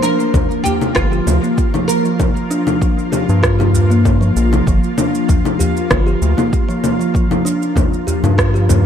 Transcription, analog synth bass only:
0.96 G1
1.27 D2
3.29 G2
4.36 A#1
4.67 G1
5.91 G1
6.22 D2
8.23 G2

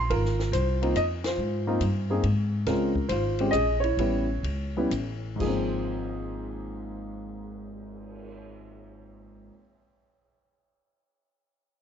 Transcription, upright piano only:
Already playing: C6
0.10 F4 A#4
0.53 C5
0.82 A#3 C4 D#4 F4
0.96 D#5
1.27 F4 C5
1.67 A#3 C4 D#4 F4
2.10 A#3 C4 D#4 G#4
2.67 G#3 C4 C#4 F4 A#4
3.09 F4 C5
3.40 G#3 C4 C#4 G4
3.51 G#4 D#5
3.80 E4 C#5
3.99 G3 B3 C#4 E4
4.77 G3 B3 C#4 E4
5.36 G#2 F3
5.41 A#3 G#4
5.47 C4

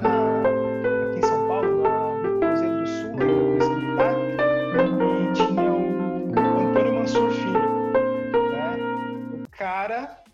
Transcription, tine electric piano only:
0.00 A2 A3
0.05 C4 G4
0.13 A4
3.14 C3 C4
3.21 D4 D#4
3.29 A#4
4.72 F3 C4
4.79 F#3 D#4
4.86 C5
6.30 A#2 A#3
6.37 C4 D4
6.44 C5

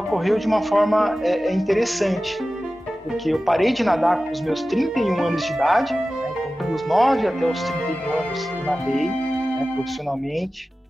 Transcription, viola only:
Already playing: F3
0.29 A#3
1.00 A#3
1.70 F3
2.40 C4
3.10 A#3
3.81 A#3
4.49 D4
5.19 D4
5.90 C4
6.60 F3
7.31 F3
8.04 F3
8.79 C4

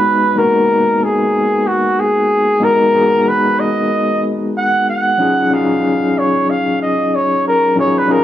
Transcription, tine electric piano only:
Already playing: G#3 B3 D#4 F#4 B4
0.35 G#3 A#3 D#4 F#4 A#4
0.43 B3
2.60 G#3 B3 D#4 F#4 A#4
2.92 G#3 B3 D#4 F#4 G#4
5.18 F#3 C#4 D#4 F4 G#4
5.50 F#3 C#4 D#4 F4 G#4
7.76 F#3 C#4 D#4 F4 G#4
8.07 F#3 C#4 D#4 F4 G#4

